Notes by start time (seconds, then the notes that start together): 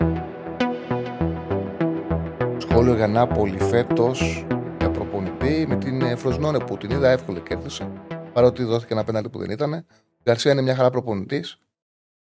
0.01 E2
0.60 B3
0.91 B2
1.21 E2
1.51 G2
1.81 E3
2.11 E2
2.40 B2
2.71 E2
3.31 E2
3.61 G2
3.90 E3
4.21 E2
4.51 B2
4.81 E2
5.41 E2
5.71 G2
6.01 E3
6.31 E2
6.61 B2
6.91 E2
7.51 E2
7.81 G2
8.11 E3
8.40 E2
8.71 B2
9.00 E2
9.61 E2
9.91 A2
10.20 E2
10.51 E2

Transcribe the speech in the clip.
Σχόλιο για Νάπολη φέτος για προπονητή. Με την ε, Φροσνόνε που την είδα εύκολα κέρδισε. Παρότι δόθηκε ένα πέναλτι που δεν ήταν. Ο Γκαρσία είναι μια χαρά προπονητής.